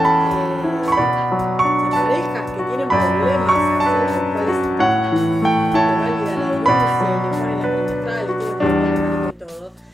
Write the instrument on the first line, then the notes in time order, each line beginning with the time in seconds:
grand piano
Already playing: E2 E3 C#4 E4 C#5 E5 G5 A5
0.00 A4
0.05 A5 B5
0.64 E4
0.88 C#6
0.92 B5
0.97 B2 D5
1.32 F#3
1.59 C#6
1.64 D4
1.93 B4 A5
2.59 F#4
2.90 F#2 D5 B5
3.23 F#3
3.49 C#6
3.55 D4
3.80 A5
3.86 B4
4.48 F#4
4.79 A2 C#5 F#5
5.12 E3
5.42 A3 G5
5.74 E4 C#5 A5
6.37 C#4
6.66 B2 D5 B5
7.00 F#3
7.31 D4
7.64 B4
8.28 F#4
8.60 E2 G3 D4